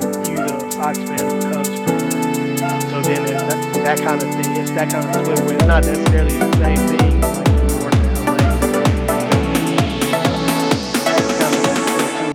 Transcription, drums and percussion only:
0.01 shaker
0.13 shaker
0.25 shaker
0.36 shaker
0.48 shaker
0.60 shaker
0.71 shaker
0.83 shaker
0.95 shaker
1.06 shaker
1.18 shaker
1.29 shaker
1.41 shaker
1.53 shaker
1.64 shaker
1.76 shaker
1.88 shaker
1.99 shaker
2.11 shaker
2.22 shaker
2.34 shaker
2.57 shaker
2.69 shaker
2.81 shaker
3.04 shaker
3.15 shaker
3.27 shaker
3.39 shaker
3.50 shaker
3.62 shaker
3.74 shaker
3.85 shaker
3.97 shaker
4.09 shaker
4.20 shaker
4.32 shaker
4.43 shaker
4.55 shaker
4.67 shaker
4.78 shaker
4.90 shaker
5.02 shaker
5.13 shaker
5.25 shaker
5.36 shaker
5.48 shaker
5.60 kick, snare, closed hi-hat
5.71 closed hi-hat
5.83 open hi-hat
5.95 closed hi-hat
6.06 kick, snare, closed hi-hat
6.18 closed hi-hat
6.29 open hi-hat
6.41 open hi-hat
6.53 kick, snare, closed hi-hat
6.64 closed hi-hat
6.76 open hi-hat
6.87 closed hi-hat
6.99 kick, snare, closed hi-hat
7.11 closed hi-hat
7.22 open hi-hat
7.34 closed hi-hat
7.46 kick, snare, closed hi-hat
7.57 closed hi-hat
7.69 open hi-hat
7.81 closed hi-hat
7.92 kick, snare, closed hi-hat
8.04 closed hi-hat
8.15 open hi-hat
8.27 open hi-hat
8.39 kick, snare, closed hi-hat
8.50 open hi-hat
8.62 open hi-hat
8.74 closed hi-hat
8.85 kick, snare, closed hi-hat
8.97 closed hi-hat
9.08 open hi-hat
9.20 closed hi-hat
9.32 kick, snare, closed hi-hat
9.43 closed hi-hat
9.55 snare, open hi-hat
9.67 closed hi-hat
9.78 kick, snare, closed hi-hat
9.90 closed hi-hat
10.01 snare, open hi-hat
10.13 open hi-hat
10.25 kick, snare, closed hi-hat
10.36 closed hi-hat
10.48 snare, open hi-hat
10.60 closed hi-hat
10.71 kick, snare, closed hi-hat
10.83 closed hi-hat
10.94 snare, open hi-hat
11.06 closed hi-hat
11.18 kick, snare, closed hi-hat
11.29 snare, closed hi-hat
11.41 snare, open hi-hat
11.53 snare, closed hi-hat
11.64 kick, snare, closed hi-hat
11.76 snare, closed hi-hat
11.87 snare, open hi-hat
11.99 snare, open hi-hat

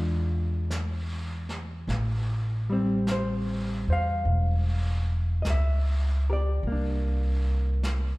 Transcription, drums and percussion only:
0.70 brush sweep, snare, hi-hat pedal
1.49 snare
1.89 brush sweep, snare
3.07 brush sweep, snare, hi-hat pedal
4.26 brush sweep
5.45 brush sweep, snare, hi-hat pedal
6.63 brush sweep
7.83 brush sweep, snare, hi-hat pedal

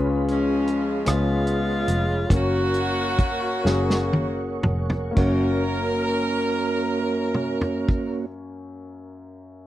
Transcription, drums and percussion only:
0.28 closed hi-hat
0.67 closed hi-hat
1.06 cross-stick, closed hi-hat
1.47 closed hi-hat
1.88 closed hi-hat
2.30 kick, closed hi-hat
2.74 closed hi-hat
3.19 kick, closed hi-hat
3.66 snare
3.90 snare
4.13 high tom
4.63 mid tom
4.90 floor tom
5.17 kick, crash
7.34 mid tom
7.61 floor tom
7.89 kick

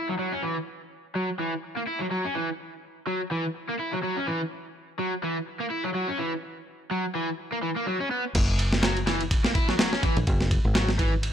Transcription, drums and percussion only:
8.35 kick, crash, ride
8.59 ride
8.73 snare
8.83 snare, ride
8.97 ride
9.07 snare, ride
9.21 ride
9.31 kick, ride
9.45 snare
9.55 kick, ride
9.69 snare
9.79 snare, ride
9.93 snare
10.03 kick, ride
10.17 ride
10.27 kick, ride
10.41 snare
10.51 kick, ride
10.75 snare, ride
10.89 snare
10.99 kick, ride
11.23 ride

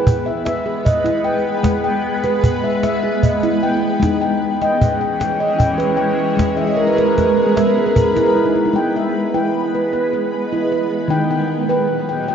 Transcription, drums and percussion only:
0.07 cajon bass
0.46 cajon slap
0.86 cajon bass
1.06 cajon slap
1.45 cajon slap
1.64 cajon bass, cajon slap
2.24 cajon slap
2.44 cajon bass
2.83 cajon slap
3.23 cajon bass
3.43 cajon slap
3.83 cajon slap
4.03 cajon bass, cajon slap
4.61 cajon slap
4.81 cajon bass
5.21 cajon slap
5.60 cajon bass
5.80 cajon slap
6.19 cajon slap
6.39 cajon bass, cajon slap
6.98 cajon slap
7.18 cajon bass, cajon slap
7.57 cajon slap
7.96 cajon bass
8.16 cajon slap
8.56 cajon slap

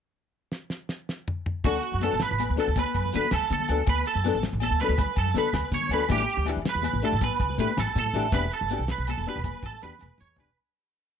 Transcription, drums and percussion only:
0.52 snare
0.70 snare
0.89 snare
1.09 snare
1.28 mid tom
1.46 mid tom
1.64 kick, closed hi-hat, high conga, low conga, low agogo, maracas
1.83 closed hi-hat
1.92 low conga
2.01 closed hi-hat, high conga, low agogo, maracas
2.12 maracas
2.20 snare, closed hi-hat, low conga, maracas
2.39 closed hi-hat, high conga, low agogo, maracas
2.50 low conga
2.57 closed hi-hat, maracas
2.76 kick, closed hi-hat, high conga, low conga, low agogo, maracas
2.94 kick, closed hi-hat, low agogo
3.05 low conga
3.12 closed hi-hat, high conga, low conga, maracas
3.31 snare, closed hi-hat, low conga, low agogo
3.42 low conga
3.50 closed hi-hat, high conga, maracas
3.60 low conga
3.69 closed hi-hat, low agogo
3.86 kick, closed hi-hat, high conga, low conga, low agogo, maracas
4.06 closed hi-hat
4.15 low conga
4.24 closed hi-hat, high conga, low agogo, maracas
4.34 maracas
4.43 snare, closed hi-hat, low conga, maracas
4.60 closed hi-hat, high conga, low agogo, maracas
4.69 low conga
4.80 closed hi-hat, maracas
4.98 kick, closed hi-hat, high conga, low conga, low agogo, maracas
5.16 kick, closed hi-hat, low agogo
5.26 low conga
5.34 closed hi-hat, high conga, low conga, maracas
5.53 snare, closed hi-hat, low conga, low agogo
5.64 low conga
5.72 closed hi-hat, high conga, maracas
5.81 low conga
5.91 closed hi-hat, low agogo
6.09 kick, closed hi-hat, high conga, low conga, low agogo, maracas
6.29 closed hi-hat
6.37 low conga
6.46 closed hi-hat, high conga, low agogo, maracas
6.56 maracas
6.65 snare, closed hi-hat, low conga, maracas
6.83 closed hi-hat, high conga, low agogo, maracas
6.92 low conga
7.03 closed hi-hat
7.21 kick, closed hi-hat, high conga, low conga, low agogo, maracas
7.40 kick, closed hi-hat, low agogo
7.50 low conga
7.58 closed hi-hat, high conga, low conga, maracas
7.77 snare, closed hi-hat, low conga, low agogo
7.88 low conga
7.96 closed hi-hat, high conga, maracas
8.05 low conga
8.14 closed hi-hat, low agogo
8.32 kick, closed hi-hat, high conga, low conga, low agogo, maracas
8.51 closed hi-hat, low conga, maracas
8.62 low conga
8.69 closed hi-hat, high conga, low agogo, maracas
8.80 low conga, maracas
8.88 snare, closed hi-hat, low conga
8.98 low conga, maracas
9.07 closed hi-hat, high conga, low agogo, maracas
9.18 low conga
9.26 closed hi-hat
9.44 kick, closed hi-hat, high conga, low conga, low agogo, maracas
9.63 kick, closed hi-hat, low agogo
9.73 low conga
9.82 closed hi-hat, high conga, maracas
9.99 snare, high conga, low agogo
10.18 mid tom, low conga, maracas
10.37 floor tom, low conga, low agogo
10.49 maracas

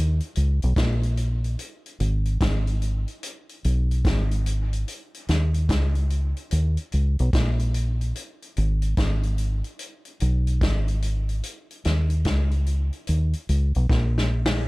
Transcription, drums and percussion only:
0.20 closed hi-hat
0.35 closed hi-hat
0.62 closed hi-hat
0.76 kick, snare, closed hi-hat
1.03 closed hi-hat
1.17 closed hi-hat
1.44 closed hi-hat
1.59 closed hi-hat
1.86 closed hi-hat
2.00 closed hi-hat
2.25 closed hi-hat
2.41 kick, snare, closed hi-hat
2.67 closed hi-hat
2.82 closed hi-hat
3.08 closed hi-hat
3.23 closed hi-hat
3.49 closed hi-hat
3.64 closed hi-hat
3.91 closed hi-hat
4.05 kick, snare, closed hi-hat
4.31 closed hi-hat
4.46 closed hi-hat
4.73 closed hi-hat
4.88 closed hi-hat
5.14 closed hi-hat
5.28 snare, closed hi-hat
5.54 closed hi-hat
5.69 kick, snare, closed hi-hat
5.95 closed hi-hat
6.10 closed hi-hat
6.37 closed hi-hat
6.51 closed hi-hat
6.77 closed hi-hat
6.92 closed hi-hat
7.19 closed hi-hat
7.33 kick, snare, closed hi-hat
7.59 closed hi-hat
7.74 closed hi-hat
8.01 closed hi-hat
8.15 closed hi-hat
8.42 closed hi-hat
8.57 closed hi-hat
8.82 closed hi-hat
8.97 kick, snare, closed hi-hat
9.23 closed hi-hat
9.38 closed hi-hat
9.64 closed hi-hat
9.79 closed hi-hat
10.05 closed hi-hat
10.20 closed hi-hat
10.47 closed hi-hat
10.61 kick, snare, closed hi-hat
10.88 closed hi-hat
11.02 closed hi-hat
11.29 closed hi-hat
11.43 closed hi-hat
11.71 closed hi-hat
11.85 snare, closed hi-hat
12.10 closed hi-hat
12.25 kick, snare, closed hi-hat
12.51 closed hi-hat
12.66 closed hi-hat
12.93 closed hi-hat
13.07 closed hi-hat
13.33 closed hi-hat
13.49 closed hi-hat
13.75 closed hi-hat
13.90 kick, snare
14.18 snare
14.46 snare

